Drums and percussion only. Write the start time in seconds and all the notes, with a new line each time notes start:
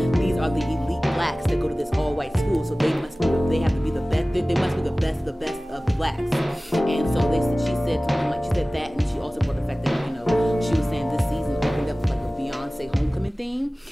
0.14 kick, closed hi-hat
0.61 closed hi-hat
1.03 snare, closed hi-hat
1.45 kick, closed hi-hat
1.93 kick, closed hi-hat
2.35 kick, closed hi-hat
2.80 snare, closed hi-hat
3.22 closed hi-hat
3.67 kick, closed hi-hat
4.13 kick, closed hi-hat
4.56 snare, closed hi-hat
4.98 kick, closed hi-hat
5.47 closed hi-hat
5.88 kick, closed hi-hat
6.32 snare, closed hi-hat
6.75 closed hi-hat
7.20 kick, closed hi-hat
7.66 closed hi-hat
8.09 snare, closed hi-hat
8.51 kick, closed hi-hat
8.99 kick, closed hi-hat
9.41 kick, closed hi-hat
9.86 snare, closed hi-hat
10.29 closed hi-hat
10.73 kick, closed hi-hat
11.19 kick, closed hi-hat
11.62 snare, closed hi-hat
12.04 kick, closed hi-hat
12.53 closed hi-hat
12.94 kick, closed hi-hat